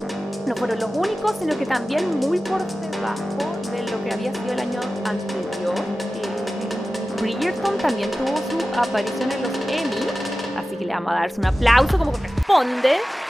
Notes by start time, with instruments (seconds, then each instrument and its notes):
Already playing: analog synth pad G3 G4 A4 A#4, riser
0.00 shaker
0.09 fm bass G1, snare, closed hi-hat, shaker
0.33 open hi-hat, shaker
0.47 closed hi-hat, shaker
0.57 fm bass A#1, snare, closed hi-hat, shaker
0.71 closed hi-hat, shaker
0.80 open hi-hat, shaker
0.94 closed hi-hat, shaker
1.04 fm bass G1, snare, closed hi-hat, shaker
1.18 closed hi-hat, shaker
1.27 open hi-hat, shaker
1.41 closed hi-hat, shaker
1.51 fm bass F1, snare, closed hi-hat, shaker
1.65 fm bass G1, closed hi-hat
1.75 open hi-hat, shaker
1.89 fm bass G1, closed hi-hat, shaker
1.98 fm bass G1, snare, closed hi-hat, shaker
2.12 closed hi-hat
2.22 open hi-hat, shaker
2.36 closed hi-hat, shaker
2.45 fm bass A#1, snare, closed hi-hat, shaker
2.60 closed hi-hat, shaker
2.69 open hi-hat, shaker
2.83 closed hi-hat, shaker
2.93 fm bass G2, snare, closed hi-hat, shaker
3.07 closed hi-hat, shaker
3.16 fm bass G1, open hi-hat, shaker
3.30 closed hi-hat, shaker
3.40 fm bass G1, snare, closed hi-hat, shaker
3.54 closed hi-hat
3.64 fm bass G1, open hi-hat, shaker
3.78 closed hi-hat, shaker
3.87 fm bass G1, analog synth pad C5, snare, closed hi-hat, shaker
4.11 snare, open hi-hat, shaker
4.25 closed hi-hat, shaker
4.34 fm bass A#1, snare, closed hi-hat, shaker
4.49 closed hi-hat, shaker
4.58 snare, open hi-hat, shaker
4.72 closed hi-hat, shaker
4.82 fm bass G1, snare, closed hi-hat, shaker
4.96 closed hi-hat, shaker
5.05 snare, open hi-hat, shaker
5.19 closed hi-hat, shaker
5.29 fm bass F1, snare, closed hi-hat, shaker
5.43 fm bass G1, closed hi-hat
5.53 snare, open hi-hat, shaker
5.67 fm bass G1, closed hi-hat, shaker
5.76 fm bass G1, snare, closed hi-hat, shaker
6.00 snare, open hi-hat, shaker
6.14 closed hi-hat, shaker
6.23 fm bass A#1, snare, closed hi-hat, shaker
6.38 closed hi-hat, shaker
6.47 snare, open hi-hat, shaker
6.61 closed hi-hat, shaker
6.71 fm bass G1, snare, closed hi-hat, shaker
6.85 closed hi-hat, shaker
6.94 snare, open hi-hat, shaker
7.08 fm bass F1, closed hi-hat, shaker
7.18 snare, closed hi-hat, shaker
7.32 fm bass G1, closed hi-hat
7.42 snare, open hi-hat, shaker
7.56 fm bass G1, closed hi-hat, shaker
7.65 fm bass G1, snare, closed hi-hat, shaker
7.79 snare
7.89 snare, open hi-hat, shaker
8.03 snare, closed hi-hat, shaker
8.12 fm bass A#1, snare, closed hi-hat, shaker
8.27 snare, closed hi-hat, shaker
8.36 snare, open hi-hat, shaker
8.50 snare, closed hi-hat, shaker
8.60 fm bass G1, snare, closed hi-hat, shaker
8.74 snare, closed hi-hat, shaker
8.83 snare, open hi-hat, shaker
8.97 snare, closed hi-hat, shaker
9.07 fm bass F1, snare, closed hi-hat, shaker
9.21 fm bass G1, snare, closed hi-hat
9.31 snare, open hi-hat, shaker
9.45 fm bass G1, snare, closed hi-hat, shaker
9.54 fm bass G1, snare, closed hi-hat, shaker
9.61 snare
9.68 snare, closed hi-hat, shaker
9.73 snare
9.78 snare, open hi-hat, shaker
9.85 snare
9.92 snare, closed hi-hat, shaker
9.97 snare
10.01 fm bass A#1, snare, closed hi-hat, shaker
10.08 snare
10.16 snare, open hi-hat, shaker
10.20 snare
10.25 snare, open hi-hat, shaker
10.32 snare
10.39 snare, closed hi-hat, shaker
10.44 snare
11.43 fm bass G1, analog synth pad G3 G4 A4 A#4, kick, closed hi-hat, crash, impact, shaker
11.58 shaker
11.67 fm bass A#1, snare, open hi-hat, shaker
11.80 closed hi-hat, shaker
11.90 kick, snare, clap, closed hi-hat, shaker
12.05 closed hi-hat, shaker
12.14 open hi-hat, shaker
12.28 closed hi-hat, shaker
12.38 kick, closed hi-hat, shaker